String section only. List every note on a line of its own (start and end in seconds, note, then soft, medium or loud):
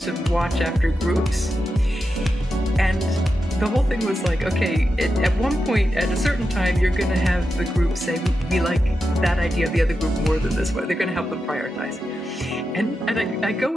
0.00 1.57 E4 medium
0.00 1.57 B4 medium
0.00 0.76 D5 medium
0.00 13.67 F#5 medium
0.76 2.76 D3 medium
0.94 2.76 A4 medium
1.14 5.57 C#5 medium
2.76 4.76 E4 medium
3.26 4.76 G#4 medium
4.76 6.76 D#4 medium
4.98 7.57 A4 medium
5.49 9.57 B4 medium
6.76 9.57 E4 medium
7.68 8.76 D5 medium
8.76 10.76 D3 medium
9.27 10.76 A4 medium
9.68 13.57 C#5 medium
10.76 12.76 E4 medium
11.38 12.76 G#4 medium
12.76 13.67 D#4 medium
13.01 13.67 A4 medium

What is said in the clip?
to watch after groups, and the whole thing was like, okay, it, at one point, at a certain time, you're going to have the group say, we like that idea of the other group more than this one. They're going to help them prioritize. And and I, I go